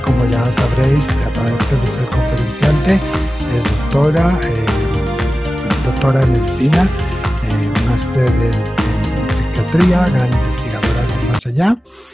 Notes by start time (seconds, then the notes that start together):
Already playing: G#4 C5
0.07 G#1 A#3 C4 D#4 G#4 D#5 A#5, kick, closed hi-hat
0.20 closed hi-hat
0.32 G#1, closed hi-hat
0.45 closed hi-hat
0.58 G#2 D#4, kick, snare, clap, closed hi-hat
0.71 G#1, closed hi-hat
0.84 G#1 A#3 C4 D#4 G#4, kick, closed hi-hat
0.96 C4, closed hi-hat
1.09 G#1, kick, clap, closed hi-hat
1.22 closed hi-hat
1.35 G#1 A#3, closed hi-hat
1.48 closed hi-hat
1.60 G#1, kick, snare, clap, closed hi-hat
1.73 G3, closed hi-hat
1.86 G#1 A#3 C4 D#4 G#4, closed hi-hat
1.99 closed hi-hat
2.12 C2 G3 C4 D#4 G4 D#5 C6, kick, closed hi-hat
2.25 closed hi-hat
2.37 C2, closed hi-hat
2.50 closed hi-hat
2.63 C2 F4, kick, snare, clap, closed hi-hat
2.76 C2, closed hi-hat
2.89 C2 G3 C4 D#4 G4, kick, closed hi-hat
3.01 D#4, closed hi-hat
3.14 D#2, kick, clap, closed hi-hat
3.27 closed hi-hat
3.40 D#2 D4, closed hi-hat
3.53 closed hi-hat
3.66 C2, kick, snare, clap, closed hi-hat
3.78 A#3, closed hi-hat
3.91 C2, closed hi-hat
4.04 closed hi-hat
4.17 D2 A#3 D4 F4 A#4 D5 F5 D6, kick, closed hi-hat
4.30 closed hi-hat
4.42 D2, closed hi-hat
4.55 closed hi-hat
4.68 A#1 G4, kick, snare, clap, closed hi-hat
4.81 D2, closed hi-hat
4.94 D2 A#3 D4 F4 A#4, kick, closed hi-hat
5.06 F4, closed hi-hat
5.19 D2, kick, clap, closed hi-hat
5.32 closed hi-hat
5.45 D2 D4, closed hi-hat
5.58 closed hi-hat
5.71 D2, kick, snare, clap, closed hi-hat
5.83 C4, closed hi-hat
5.96 D2 A#3 D4 F4 A#4, closed hi-hat
6.09 closed hi-hat
6.22 F1 G#3 C4 F4 G#4 C5 C6, kick, closed hi-hat
6.35 closed hi-hat
6.48 F1, closed hi-hat
6.61 closed hi-hat
6.73 F1 G4, kick, snare, clap, closed hi-hat
6.86 F1, closed hi-hat
6.99 F1 G#3 C4 F4 G#4, kick, closed hi-hat
7.12 F4, closed hi-hat
7.25 G#1, kick, clap, closed hi-hat
7.37 closed hi-hat
7.50 G#1 D4, closed hi-hat
7.63 closed hi-hat
7.76 F1, kick, snare, clap, closed hi-hat
7.89 C4, closed hi-hat
8.02 F1, closed hi-hat
8.14 closed hi-hat
8.27 G#1 A#3 C4 D#4 G#4 D#5 A#5, kick, closed hi-hat
8.40 closed hi-hat
8.53 G#1, closed hi-hat
8.66 closed hi-hat
8.78 G#2 D#4, kick, snare, clap, closed hi-hat
8.91 G#1, closed hi-hat
9.04 G#1 A#3 C4 D#4 G#4, kick, closed hi-hat
9.17 C4, closed hi-hat
9.30 G#1, kick, clap, closed hi-hat
9.43 closed hi-hat
9.55 G#1 A#3, closed hi-hat
9.68 closed hi-hat
9.81 G#1, kick, snare, clap, closed hi-hat
9.94 G3, closed hi-hat
10.07 G#1 A#3 C4 D#4 G#4, closed hi-hat
10.19 closed hi-hat
10.32 C2 G3 C4 D#4 G4 C6, kick, closed hi-hat
10.45 closed hi-hat
10.58 C2, closed hi-hat
10.71 closed hi-hat
10.83 C2 F4, kick, snare, clap, closed hi-hat
10.96 C2, closed hi-hat
11.09 C2 G3 C4 D#4 G4, kick, closed hi-hat
11.22 D#4, closed hi-hat
11.35 D#2, kick, clap, closed hi-hat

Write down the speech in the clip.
Como ya sabréis, aparte de ser conferenciante, es doctora, eh, doctora en medicina, eh, máster en, en, psiquiatría, gran investigadora del más allá.